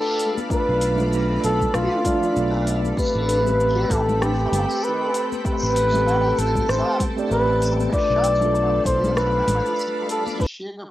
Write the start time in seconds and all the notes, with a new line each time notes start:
Already playing: A3 D4 F4 A4 B4 D5 F5 B5
0.19 open hi-hat, shaker
0.38 high conga, shaker
0.50 A3 D4 F4 B4, kick, shaker
0.69 B1
0.81 open hi-hat, shaker
0.96 A3 D4, low conga, shaker
1.00 F4 B4
1.13 shaker
1.44 B1 A4, open hi-hat, shaker
1.60 kick, low conga, shaker
1.74 B1 F4, cross-stick, shaker
2.04 A3 D4 F4 D5, kick, open hi-hat, low conga, shaker
2.19 A3 D4, shaker
2.24 F4 D5
2.36 B1, shaker
2.67 open hi-hat, shaker
2.85 high conga, shaker
2.97 A3 C4 G4 B4 G5 B5, kick, shaker
3.15 A1
3.29 open hi-hat, shaker
3.44 A3 C4 G4, low conga, shaker
3.49 B4
3.60 shaker
3.90 A1 A4, kick, open hi-hat, shaker
4.09 low conga, shaker
4.22 G4, cross-stick, shaker
4.52 G1, open hi-hat, low conga, shaker
4.71 shaker
4.84 B4, shaker
5.14 open hi-hat, shaker
5.32 high conga, shaker
5.44 A3 C4 G4 B4 A5, kick, shaker
5.63 A1
5.76 open hi-hat, shaker
5.92 A3 C4 G4, low conga, shaker
5.97 A4
6.08 shaker
6.38 A1 A4, open hi-hat, shaker
6.55 kick, low conga, shaker
6.69 A1 C5, cross-stick, shaker
7.00 kick, open hi-hat, low conga, shaker
7.16 A3 C4 G4 D5, shaker
7.30 A1 A3 C4 G4 B4, shaker
7.62 open hi-hat, shaker
7.80 high conga, shaker
7.92 A3 D4 F4 B4 D5 F5 B5, kick, shaker
8.10 B1
8.24 open hi-hat, shaker
8.40 A3 D4 F4, low conga, shaker
8.45 A4
8.55 shaker
8.85 B1 C5, kick, open hi-hat, shaker
9.04 low conga, shaker
9.16 B4, cross-stick, shaker
9.48 A1, open hi-hat, low conga, shaker
9.66 shaker
9.79 shaker
10.09 A4, open hi-hat, shaker
10.27 high conga, shaker
10.39 A3 D4 E4 B4, kick, shaker